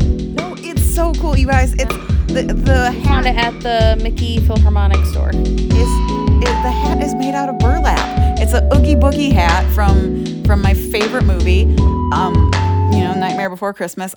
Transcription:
0.00 0.12 E1 loud
0.00 2.28 E3 medium
0.00 2.29 G#3 medium
0.00 2.29 B3 medium
0.00 0.02 D4 medium
0.00 0.93 D4 medium
0.00 0.02 F#4 medium
0.00 0.94 F#4 medium
0.00 kick medium
0.00 closed hi-hat medium
0.19 0.27 G#1 soft
0.19 closed hi-hat soft
0.38 cross-stick loud
0.38 closed hi-hat medium
0.57 closed hi-hat soft
0.76 1.43 G#1 medium
0.76 kick medium
0.76 closed hi-hat medium
0.96 closed hi-hat soft
1.14 closed hi-hat medium
1.33 kick medium
1.33 closed hi-hat soft
1.52 1.86 G#1 medium
1.52 kick medium
1.52 closed hi-hat medium
1.90 1.98 G#1 soft
1.90 cross-stick loud
1.90 closed hi-hat medium
2.09 2.26 G#1 medium
2.09 kick medium
2.09 closed hi-hat soft
2.28 2.51 E3 medium
2.28 2.52 G#3 medium
2.28 2.52 B3 medium
2.28 2.52 D4 medium
2.28 2.52 E4 loud
2.28 closed hi-hat medium
2.48 2.64 D1 medium
2.66 2.89 E3 medium
2.66 2.89 G#3 medium
2.66 2.90 B3 medium
2.66 2.90 D4 medium
2.66 2.90 F#4 medium
2.66 kick loud
2.66 closed hi-hat medium
2.85 closed hi-hat medium
3.03 3.38 E1 loud
3.03 3.96 E3 medium
3.03 3.96 G#3 medium
3.03 3.96 B3 medium
3.03 3.97 D4 medium
3.03 3.97 F#4 medium
3.03 kick medium
3.03 closed hi-hat medium
3.23 closed hi-hat soft
3.42 cross-stick loud
3.42 closed hi-hat medium
3.61 3.69 E1 soft
3.61 closed hi-hat soft
3.80 4.14 E1 loud
3.80 kick medium
3.80 closed hi-hat medium
3.99 closed hi-hat soft
4.18 4.51 E2 loud
4.18 closed hi-hat medium
4.37 kick medium
4.37 closed hi-hat soft
4.56 5.06 D2 loud
4.56 kick medium
4.56 closed hi-hat medium
4.94 cross-stick loud
4.94 closed hi-hat medium
5.13 5.30 C#2 medium
5.13 closed hi-hat soft
5.32 5.66 G#1 medium
5.32 5.55 E3 medium
5.32 5.55 G#3 medium
5.32 5.56 B3 medium
5.32 5.56 D4 medium
5.32 5.56 F#4 medium
5.32 closed hi-hat soft
5.45 closed hi-hat medium
5.58 closed hi-hat medium
5.70 6.04 A1 loud
5.70 5.93 E3 medium
5.70 5.93 A3 medium
5.70 5.93 B3 medium
5.70 5.94 C#4 medium
5.70 5.94 F#4 medium
5.70 6.49 B5 loud
5.70 kick loud
5.70 closed hi-hat medium
5.70 crash medium
6.08 6.54 E3 medium
6.08 6.54 A3 medium
6.08 6.54 B3 medium
6.08 6.55 C#4 medium
6.08 6.55 G#4 medium
6.08 closed hi-hat medium
6.27 6.94 B1 loud
6.27 kick loud
6.46 6.87 A5 loud
6.46 clap loud
6.46 closed hi-hat medium
6.84 7.76 E3 medium
6.84 7.76 A3 medium
6.84 7.77 B3 medium
6.84 7.77 C#4 medium
6.84 7.77 F#4 medium
6.84 7.61 F#5 loud
6.84 closed hi-hat medium
7.22 closed hi-hat medium
7.60 7.93 A1 medium
7.60 8.40 F#5 loud
7.60 kick medium
7.60 closed hi-hat medium
7.98 clap loud
7.98 closed hi-hat medium
8.17 kick medium
8.37 8.70 C#2 loud
8.37 8.59 E5 medium
8.37 closed hi-hat medium
8.57 10.08 D5 medium
8.74 9.07 D2 loud
8.74 8.97 E3 medium
8.74 8.97 A3 medium
8.74 8.97 B3 medium
8.74 8.98 D4 medium
8.74 8.98 F#4 medium
8.74 kick loud
8.74 closed hi-hat medium
9.11 9.58 E3 medium
9.11 9.58 A3 medium
9.11 9.58 B3 medium
9.11 9.59 D4 medium
9.11 9.59 E4 medium
9.11 closed hi-hat medium
9.31 9.97 C#2 medium
9.31 kick loud
9.49 clap loud
9.49 closed hi-hat medium
9.87 10.80 E3 medium
9.87 10.80 A3 medium
9.87 10.80 B3 medium
9.87 10.80 D4 medium
9.87 10.81 F#4 loud
9.87 kick medium
9.87 closed hi-hat medium
10.26 closed hi-hat medium
10.45 kick medium
10.64 kick medium
10.64 closed hi-hat medium
11.02 11.38 D4 medium
11.02 11.38 G#4 medium
11.02 clap loud
11.02 closed hi-hat medium
11.21 11.37 B1 medium
11.21 kick medium
11.40 11.73 D2 loud
11.40 11.58 E4 medium
11.40 11.58 A4 medium
11.40 closed hi-hat medium
11.59 11.95 C#4 medium
11.59 11.77 F#4 medium
11.77 12.11 E2 loud
11.77 12.00 E3 medium
11.77 12.01 G#3 medium
11.77 12.01 B3 medium
11.77 12.01 D4 medium
11.77 12.01 F#4 medium
11.77 12.56 B5 loud
11.77 kick loud
11.77 closed hi-hat medium
12.15 12.61 E3 medium
12.15 12.62 G#3 medium
12.15 12.62 B3 medium
12.15 12.62 D4 medium
12.15 12.62 G#4 medium
12.15 closed hi-hat medium
12.35 13.01 F#2 medium
12.35 kick loud
12.53 12.94 A5 loud
12.53 clap loud
12.53 closed hi-hat medium
12.91 13.45 E3 medium
12.91 13.45 G#3 medium
12.91 13.45 B3 medium
12.91 13.45 D4 medium
12.91 13.45 F#4 medium
12.91 13.45 F#5 loud
12.91 closed hi-hat medium
13.29 closed hi-hat medium

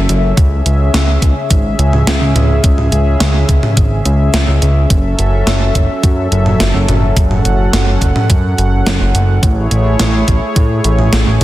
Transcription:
0.00 0.34 F#3 medium
0.00 4.86 C#4 medium
0.00 0.34 A4 medium
0.00 4.86 E5 medium
0.09 0.33 F#1 loud
0.09 closed hi-hat medium
0.37 0.62 C#2 loud
0.37 4.87 C#3 medium
0.37 4.86 G#4 medium
0.37 kick loud
0.37 closed hi-hat medium
0.66 0.90 C#2 medium
0.66 closed hi-hat medium
0.94 1.18 C#2 medium
0.94 snare loud
0.94 closed hi-hat loud
1.22 1.34 C#2 medium
1.22 kick medium
1.22 closed hi-hat medium
1.50 1.75 G#1 medium
1.50 kick loud
1.50 closed hi-hat medium
1.79 2.03 C#2 medium
1.79 closed hi-hat medium
1.93 mid tom medium
2.07 2.19 C#2 medium
2.07 snare loud
2.07 closed hi-hat loud
2.21 2.33 C#2 medium
2.35 2.60 C#2 loud
2.35 closed hi-hat medium
2.35 mid tom medium
2.64 2.88 C#2 loud
2.64 kick loud
2.64 closed hi-hat medium
2.78 mid tom medium
2.92 3.16 C#2 medium
2.92 closed hi-hat medium
3.20 3.45 C#2 medium
3.20 snare loud
3.20 closed hi-hat medium
3.49 3.61 C#2 loud
3.49 kick medium
3.49 closed hi-hat medium
3.63 mid tom medium
3.77 4.01 G#1 medium
3.77 kick loud
3.77 closed hi-hat medium
4.05 4.30 C#2 medium
4.05 closed hi-hat medium
4.34 4.46 C#2 medium
4.34 snare loud
4.34 closed hi-hat medium
4.48 4.60 C#2 medium
4.62 4.86 C#2 loud
4.62 closed hi-hat medium
4.90 5.15 F#1 loud
4.90 9.39 F#3 medium
4.90 9.39 C#4 medium
4.90 9.39 A4 medium
4.90 7.15 E5 medium
4.90 kick loud
4.90 closed hi-hat medium
5.19 5.43 F#1 medium
5.19 closed hi-hat medium
5.47 5.71 F#1 medium
5.47 snare loud
5.47 closed hi-hat medium
5.75 5.87 F#1 loud
5.75 kick medium
5.75 closed hi-hat medium
6.03 6.28 F#2 medium
6.03 kick loud
6.03 closed hi-hat medium
6.32 6.56 F#1 medium
6.32 closed hi-hat medium
6.46 mid tom medium
6.60 6.72 F#1 loud
6.60 snare loud
6.60 closed hi-hat medium
6.74 6.86 F#1 medium
6.88 7.13 F#1 loud
6.88 closed hi-hat medium
6.88 mid tom medium
7.17 7.41 F#1 loud
7.17 9.41 F#5 medium
7.17 kick loud
7.17 closed hi-hat medium
7.31 mid tom medium
7.45 7.69 F#1 medium
7.45 closed hi-hat medium
7.73 7.98 F#1 medium
7.73 snare loud
7.73 closed hi-hat medium
8.01 8.14 F#1 loud
8.01 kick medium
8.01 closed hi-hat medium
8.16 mid tom medium
8.30 8.54 F#2 medium
8.30 kick loud
8.30 closed hi-hat medium
8.58 8.82 F#1 loud
8.58 closed hi-hat medium
8.86 8.99 F#1 loud
8.86 snare loud
8.86 closed hi-hat medium
9.01 9.13 F#1 medium
9.15 9.39 F#1 loud
9.15 closed hi-hat medium
9.43 9.67 A1 loud
9.43 11.43 A3 medium
9.43 11.43 E4 medium
9.43 11.43 G#4 medium
9.43 11.43 C#5 medium
9.43 kick loud
9.43 closed hi-hat medium
9.71 9.96 A1 medium
9.71 closed hi-hat medium
9.99 10.24 A1 loud
9.99 snare loud
9.99 closed hi-hat medium
10.28 10.40 A1 loud
10.28 kick medium
10.28 closed hi-hat medium
10.56 10.81 A2 loud
10.56 kick loud
10.56 closed hi-hat medium
10.84 11.09 A1 loud
10.84 closed hi-hat medium
10.99 mid tom medium
11.13 11.25 A1 medium
11.13 snare loud
11.13 closed hi-hat medium
11.27 11.39 A1 medium

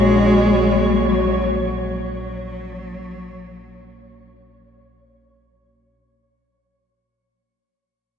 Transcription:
0.00 6.01 A#1 medium
0.00 1.10 G#3 loud
0.00 5.90 A#3 medium
0.00 5.91 F#4 medium
0.00 5.91 C#5 medium
0.00 5.92 C#5 medium
1.09 1.62 F#3 medium
1.63 4.80 F#3 medium

